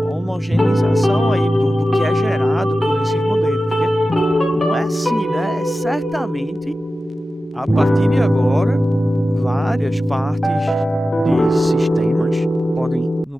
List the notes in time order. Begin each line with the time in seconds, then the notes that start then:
Already playing: A2 E3 C4 D4 G4 B4
0.51 A2 E3
0.57 C4 D4 A4
0.62 G4 B4
1.03 G4
1.93 G4
2.82 A4
3.71 A4
4.10 E3 D4 G#4
4.16 F#4 G4 A4
4.23 A4
4.40 C#5
4.61 D5
5.06 B4
7.68 A2 E3
7.73 C4 D4
7.78 G4 B4
10.43 D5 G5
10.68 B4 E5
11.12 E4 B4
11.26 E3 D4
11.32 F#4 G4
11.39 A4